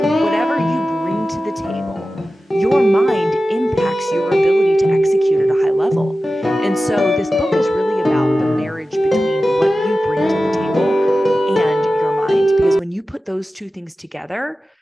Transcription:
Already playing: D4
0.03 A2 E4
0.37 C4
0.58 E3
1.11 E2
1.64 G2
1.96 F#2
2.18 E2
2.50 G4
2.71 G3 G4
3.08 A4
3.26 E2
3.77 G3 B4
4.12 D4
4.31 E2 G4
4.84 E3
5.37 B2
5.91 E3
6.24 D4
6.43 B2 B3 D#4 F#4 B4
6.97 B3 D5
7.32 C#5
7.51 F#3 A4 C5
7.63 B4
8.05 C3 D#4
8.39 B2
8.58 A2
8.93 G4
9.12 A3 C5
9.43 B4
9.62 E2 G#4
9.82 A4
10.17 G2 E4
10.53 F#2
10.73 E2 B3 D4 G4 B4
11.08 B4
11.25 B3 B4
11.56 A4
11.80 E2
12.29 G4
12.33 B3
12.62 E4

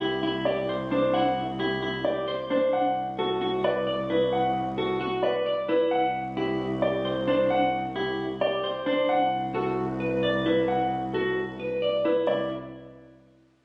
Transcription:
Already playing: C2
0.00 E4 G4
0.23 E4
0.45 G4 D5
0.69 C5
0.91 D4 C5
1.13 E4 F#5
1.59 E4 G4
1.83 E4
2.05 G4 D5
2.28 C5
2.50 D4 C5
2.73 C2 F#5
3.18 F#4 A4
3.42 F#4
3.64 B4 D5
3.87 D5
4.10 E4 B4
4.33 F#5
4.77 F#4 A4
5.01 F#4
5.23 B4 D5
5.46 D5
5.68 E4 B4
5.91 C2 F#5
6.37 E4 G4
6.82 G4 D5
7.05 C5
7.27 D4 C5
7.50 F#5
7.96 E4 G4
8.41 G4 D5
8.64 C5
8.86 D4 C5
9.09 C2 F#5
9.54 F#4 A4
10.00 B4
10.23 D5
10.46 E4 B4
10.68 F#5
11.13 F#4 A4
11.60 B4
11.82 D5
12.05 E4 B4
12.27 C2 E4 D5

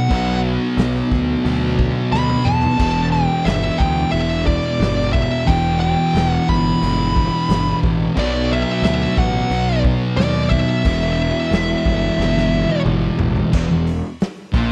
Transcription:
Already playing: B3 F#5
0.09 B1 B2 F#3 B3, kick, open hi-hat
0.77 B1, snare, open hi-hat
1.12 D2, kick, snare
1.44 D2 B2 F#3 B3, open hi-hat
1.79 kick
2.12 D2 B5, snare
2.29 high tom
2.45 E2 A5, mid tom
2.63 floor tom
2.78 E1 E2 B2 E3, kick, crash
3.12 G5
3.45 G1 E5, snare, open hi-hat
3.78 D2 G5, kick
4.11 E1 E2 B2 E5, open hi-hat
4.15 E3
4.47 D5, kick
4.79 G1, snare, open hi-hat
5.13 E5, kick
5.47 E1 E2 B2 E3 G5, kick, open hi-hat
5.80 G5
6.14 E1, snare, open hi-hat
6.29 F#5
6.49 G1 B5, kick
6.82 G1 E2 B2 E3, open hi-hat
7.16 kick
7.49 G1, snare, open hi-hat
7.83 A1, kick
8.16 B1 B2 F#3 B3 D5, kick, crash
8.53 E5
8.82 D2 E5, snare, open hi-hat
9.17 A1 F#5, kick
9.50 B1 B2 F#3 B3, open hi-hat
9.84 kick
10.17 D#2 D5, snare, open hi-hat
10.50 E5, kick
10.84 E1 E2 B2 E3, kick, open hi-hat
11.51 E1, snare, open hi-hat
11.85 G1, kick
12.18 G1 E2 B2 E3, snare
12.37 snare
12.69 high tom
12.85 G1, mid tom
13.19 A1, floor tom
13.36 floor tom
13.53 E1 E2, kick, crash
13.69 E1 E2
13.87 open hi-hat
14.20 snare, open hi-hat
14.54 A#1 A#2, kick, open hi-hat

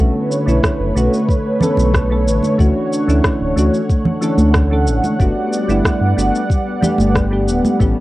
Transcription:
Already playing: B1 D3 A3 B3 C#5
0.00 D3 A3 C#4 F#4 B4
0.32 shaker
0.46 B1 D3 A3 B3 C#4 E4, shaker
0.63 kick, cross-stick, shaker
0.79 F#1
0.95 B1 D3 A3 B3 C#4 F#4, shaker
1.13 shaker
1.28 kick, shaker
1.60 D3 A3 B3 C#4 A4, low conga, shaker
1.77 B1, high conga, shaker
1.94 kick, cross-stick, shaker
2.10 D3 A3 B3 C#4 A4
2.26 A1, shaker
2.42 high conga, shaker
2.58 D2 E3 A3 C#4 D4 F#4 F#5, kick, shaker
2.93 shaker
3.07 D2 E3 A3 C#4 D4 E4, shaker
3.24 kick, cross-stick, shaker
3.41 D1
3.56 D2 E3 A3 C#4 D4 F#4, shaker
3.74 shaker
3.89 kick, shaker
4.05 low conga
4.21 E3 A3 C#4 D4 A4, shaker
4.38 D2, high conga, shaker
4.54 kick, cross-stick, shaker
4.70 E3 A3 C#4 D4 A4
4.87 A1, shaker
5.04 high conga, shaker
5.19 G1 G3 A3 B3 D4 F#4 D5, kick, shaker
5.53 shaker
5.68 G1 G3 A3 B3 D4 E4, shaker
5.85 kick, cross-stick, shaker
6.01 G2
6.17 G1 G3 A3 B3 D4 F#4, shaker
6.35 shaker
6.50 kick, shaker
6.81 G3 A3 B3 D4 G4, low conga, shaker
6.98 G1, high conga, shaker
7.15 kick, cross-stick, shaker
7.31 G3 A3 B3 D4 G4
7.48 D1, shaker
7.65 high conga, shaker
7.80 A1 E3 G3 A3 B3 C#4 G4 C#5 A5, kick, shaker

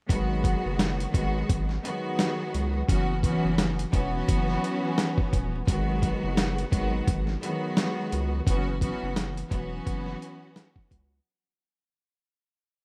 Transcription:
0.09 G#1 D#3 F#3 G#3 B3 F#4, kick, closed hi-hat
0.44 kick, closed hi-hat
0.65 F#1
0.79 snare, closed hi-hat
1.00 closed hi-hat
1.12 G#1 D#3 F#3 G#3 B3 F#4, kick, closed hi-hat
1.49 G#1, kick, closed hi-hat
1.69 snare
1.83 D#3 F#3 G#3 B3 F#4, closed hi-hat
2.19 snare, closed hi-hat
2.54 C#2, closed hi-hat
2.87 F#1 E3 F#3 B3 C#4 F#4, kick, closed hi-hat
3.23 E3 F#3 B3 C#4 F#4, kick, closed hi-hat
3.44 F#1
3.58 snare, closed hi-hat
3.79 closed hi-hat
3.92 E1 E3 F#3 B3 C#4 F#4, kick, closed hi-hat
4.28 F#1, kick, closed hi-hat
4.48 snare
4.64 closed hi-hat
4.98 snare, closed hi-hat
5.18 kick
5.33 D#1, kick, closed hi-hat
5.67 G#1 D#3 F#3 G#3 B3 F#4, kick, closed hi-hat
6.02 kick, closed hi-hat
6.23 F#1
6.37 snare, closed hi-hat
6.58 closed hi-hat
6.70 G#1 D#3 F#3 G#3 B3 F#4, kick, closed hi-hat
7.07 G#1, kick, closed hi-hat
7.27 snare
7.41 D#3 F#3 G#3 B3 F#4, closed hi-hat
7.77 snare, closed hi-hat
8.12 C#2, closed hi-hat
8.46 F#1 E3 F#3 B3 C#4 F#4, kick, closed hi-hat
8.81 E3 F#3 B3 C#4 F#4, kick, closed hi-hat
9.03 F#1
9.16 snare, closed hi-hat
9.38 closed hi-hat
9.49 E1 E3 F#3 B3 C#4 F#4, kick, closed hi-hat
9.87 F#1, kick, closed hi-hat
10.06 snare
10.22 closed hi-hat
10.56 snare, closed hi-hat
10.76 kick
10.91 C#2, kick, closed hi-hat

